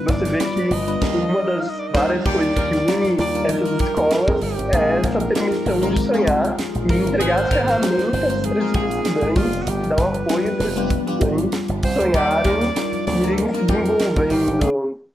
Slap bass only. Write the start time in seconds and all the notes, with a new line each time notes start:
0.09 G1
0.71 G1
1.02 D#2
1.94 D#2
2.26 D#2
2.57 D#2
3.18 D#2
3.49 D#3
3.97 D#2
4.28 F2
4.42 G1
4.58 G#1
4.73 A#1
5.04 A#1
5.66 G#1
6.27 C2
6.75 A#1
6.89 G#1
7.06 G1
7.20 G#1
7.51 G#1
8.13 G1
8.75 A#1
9.22 G#1
9.36 G1
9.53 F1
9.67 G1
9.98 G1
10.60 F1
11.22 G#1
11.69 G1
11.83 C2
12.00 D2
12.14 D#2
12.45 D#2
13.07 D2
13.69 F2
14.16 D#2
14.30 G1
14.47 G#1
14.61 A#1